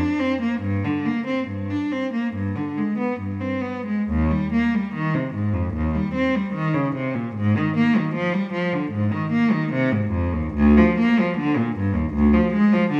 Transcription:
Already playing: D4
0.19 C4
0.41 A#3
0.61 G2
0.84 D3
1.05 A#3
1.27 C4
1.48 G2
1.70 D4
1.92 C4
2.13 A#3
2.34 G2
2.55 D3
2.77 G#3
2.98 B3
3.20 G2
3.40 C4
3.61 B3
3.86 G#3
4.09 D#2
4.31 G3
4.53 A#3
4.75 G3
4.94 D#3
5.14 C3
5.34 G#2
5.53 F2
5.74 D#2
5.95 G3
6.14 C4
6.35 G3
6.53 D#3
6.73 C#3
6.95 C3
7.15 A#2
7.35 G#2
7.57 D#3
7.77 A#3
7.97 D#3
8.14 F3
8.33 G3
8.53 F3
8.73 D3
8.92 G#2
9.12 D#3
9.32 A#3
9.51 D#3
9.73 C3
9.92 G#2
10.11 F2
10.33 D#2
10.54 D2
10.78 F3
10.98 A#3
11.20 F3
11.37 D3
11.57 A#2
11.77 G2
11.95 D#2
12.13 D2
12.34 F3
12.53 G#3
12.73 F3
12.91 D3

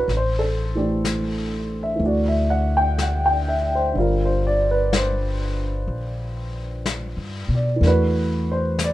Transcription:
Already playing: D4 F#4 A#4 B4 C#5
0.08 A1, brush sweep, snare
0.17 C5
0.39 A4
0.75 E3 A3 D4 G4
1.05 brush sweep, snare, hi-hat pedal
1.83 E5
1.96 D2 E3 A3
2.02 D4, brush sweep
2.06 F#4 D5
2.28 E5
2.50 F#5
2.77 G5
2.98 F#5, brush sweep, snare, hi-hat pedal
3.26 G5
3.48 E5
3.75 C5
3.93 G1 D3 G3 C5, brush sweep
3.98 F4 A#4
4.25 C5
4.47 D5
4.71 B4
4.93 C5, brush sweep, snare, hi-hat pedal
5.88 A#1, brush sweep
6.86 brush sweep, snare, hi-hat pedal
7.17 G2
7.49 B2
7.55 D5
7.76 E3
7.81 E2 A3 D4 A#4, brush sweep, snare
7.87 F#4 B4
8.52 C5
8.79 brush sweep, snare, hi-hat pedal
8.84 D5

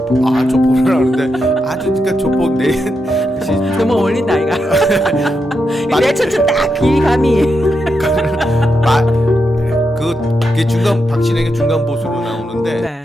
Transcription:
Already playing: F3 F4 A#4 D5
0.10 C3
0.53 C4
0.98 G4
1.41 D#5
1.86 G3
2.25 C4
2.66 G4
3.08 D#5
3.48 G2
3.88 A#3
4.30 G4
4.71 D5
5.13 D3
5.54 A#3
5.95 G4
6.38 D5
6.81 D#2
7.20 A#3
7.63 G4
8.03 D#5
8.44 A#2
8.86 A#3
9.28 G4
9.72 D#5
10.19 A#2
10.67 A#3
11.16 F4
11.60 D5
12.05 F3
12.53 A#3

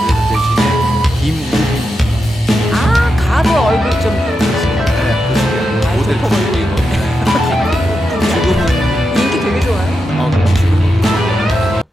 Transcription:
Already playing: B5
0.09 A1 A5, kick, open hi-hat
0.32 D6, open hi-hat
0.56 E1 B5, snare, open hi-hat
0.81 open hi-hat
1.04 E1, kick, open hi-hat
1.28 muted picked electric bass stroke, open hi-hat
1.42 snare
1.51 B1, snare, open hi-hat
1.75 open hi-hat
1.99 A1, kick, open hi-hat
2.23 open hi-hat
2.47 A1, snare, open hi-hat
2.73 E1, snare
2.82 floor tom
2.94 E1 E2 B2, kick, open hi-hat
3.20 E2 B2
3.32 E1
3.43 E2 C#3 G5 B5, snare, open hi-hat
3.57 F#5 A5
3.68 E2 C#3 E5 G5
3.80 E2 B4 E5
3.91 E2 C#3, kick, open hi-hat
4.15 E2 C#3
4.30 A4 D5
4.39 E1 E2 D3, snare, open hi-hat
4.53 B4 D5
4.63 E1 E2 D3, kick
4.77 C5 E5
4.87 A1 A2 E3 D5, kick, open hi-hat
4.92 B4
5.02 B4 D5
5.11 A2 E3
5.24 C2
5.34 A2 F#3 A4 C5, snare, open hi-hat
5.60 A2 F#3
5.71 A2
5.82 A2 F#3, kick, open hi-hat
6.07 A2 F#3
6.19 A1
6.29 A2 G3, snare, open hi-hat
6.54 A2 G3, kick
6.77 E1 E2 B2, kick, open hi-hat
7.01 E2 B2
7.14 E1
7.25 E2 C#3 G5 B5, snare, open hi-hat
7.38 F#5 A5
7.49 E2 C#3 E5 G5
7.62 E2 B4 E5
7.73 E2 C#3, kick, open hi-hat
7.96 E2 C#3
8.16 E2 A4 D5
8.20 E1 D3, snare, open hi-hat
8.34 B4 D5
8.43 E1 E2 D3, kick
8.58 C5 E5
8.67 B1 E2 B2 B4 D5, kick, open hi-hat
8.81 B4 D5
8.91 E2 B2
9.03 G1
9.15 E2 C#3 G4 B4, snare, open hi-hat
9.38 E2 C#3
9.50 E2
9.61 E2 C#3, kick, open hi-hat
9.85 F#1 E2 C#3
10.08 G1 E2 D3, high tom
10.32 A1 E2 D3, mid tom
10.45 snare
10.55 A1 A2 E3, kick, open hi-hat
10.80 A2 E3
10.91 A1
11.02 A2 F#3 E4 A4, snare, open hi-hat
11.16 G4 B4
11.25 A2 F#3 B4 D5
11.39 A2 C5 E5
11.48 A2 F#3, kick, open hi-hat
11.73 A2 F#3

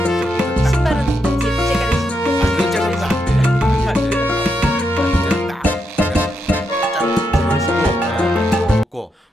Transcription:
Already playing: F2
0.05 F3 F4 A4 F5, high conga, long guiro, maracas
0.22 F4 A4, high conga, high timbale, maracas
0.39 C4 C5 C6, high conga, high timbale, short guiro, claves, maracas
0.56 C2, high conga, short guiro, maracas
0.73 F4 F5 F6, high conga, high timbale, long guiro, claves, maracas
0.90 C2 A3 A4 A5, high conga, high timbale, maracas
1.06 A#1, high conga, high timbale, short guiro, maracas
1.24 C#4 C#5 C#6, high conga, low timbale, short guiro, maracas
1.41 A#4 C#5, high conga, high timbale, long guiro, claves, maracas
1.58 F4 F5 F6, high conga, maracas
1.74 high conga, high timbale, short guiro, maracas
1.91 F2 A#3 A#4 A#5, high conga, low conga, high timbale, short guiro, claves, maracas
2.08 F4 A#4, high conga, long guiro, maracas
2.25 C#4 C#5 C#6, high conga, high timbale, maracas
2.42 F2, high conga, low timbale, short guiro, maracas
2.59 F3 F4 F5, high conga, high timbale, short guiro, claves, maracas
2.76 F3 F4 A4 F5, high conga, long guiro, maracas
2.93 F4 A4, high conga, high timbale, maracas
3.10 C4 C5 C6, high conga, high timbale, short guiro, claves, maracas
3.27 C2, high conga, short guiro, maracas
3.44 F4 F5 F6, high conga, high timbale, long guiro, claves, maracas
3.61 C2 A3 A4 A5, high conga, high timbale, maracas
3.78 A#1, high conga, short guiro, maracas
3.95 C#4 C#5 C#6, high conga, high timbale, short guiro, maracas
4.12 A#4 C#5, high conga, high timbale, long guiro, claves, maracas
4.29 F4 F5 F6, high conga, maracas
4.46 high conga, high timbale, short guiro, maracas
4.62 F2 A#3 A#4 A#5, high conga, low conga, high timbale, short guiro, claves, maracas
4.79 F4 A#4, high conga, long guiro, maracas
4.96 C#4 C#5 C#6, high conga, high timbale, maracas
5.13 F2, high conga, short guiro, maracas
5.30 F3 F4 F5, high conga, high timbale, short guiro, claves, maracas
5.64 F2 F4 A4 C5 D#5 F5, high conga, high timbale, long guiro, claves, maracas
5.98 F2 F4 A4 C5 D#5 F5, high conga, high timbale, long guiro, claves, maracas
6.15 F2 F4 A4 C5 D#5 F5, high conga, high timbale, long guiro, claves, maracas
6.48 F2 F4 A4 C5 D#5 F5, high conga, high timbale, long guiro, claves, maracas
6.68 F4 A#4 C#5
6.83 high conga, low agogo, long guiro, claves, maracas
7.00 A#3 C#4 F4 A4 C#5, high conga, low agogo, maracas
7.17 high conga, low timbale, short guiro, maracas
7.33 F2 A#3 A#4 C#5, high conga, low conga, low agogo, short guiro, claves, maracas
7.50 C#4 F4 A#4, high conga, low conga, low agogo, long guiro, maracas
7.68 F3 F4 F5, high conga, maracas
7.84 F2 A#3 A#4 C#5, high conga, low timbale, low agogo, short guiro, maracas
8.02 D#4 A4 C5, low agogo, short guiro, claves, maracas
8.18 F3 F4 F5, high conga, long guiro, maracas
8.35 A3 A4 C5, high conga, low agogo
8.52 high conga, low timbale, low agogo, short guiro, claves, maracas
8.68 A2 A3 A4 C5, short guiro, maracas

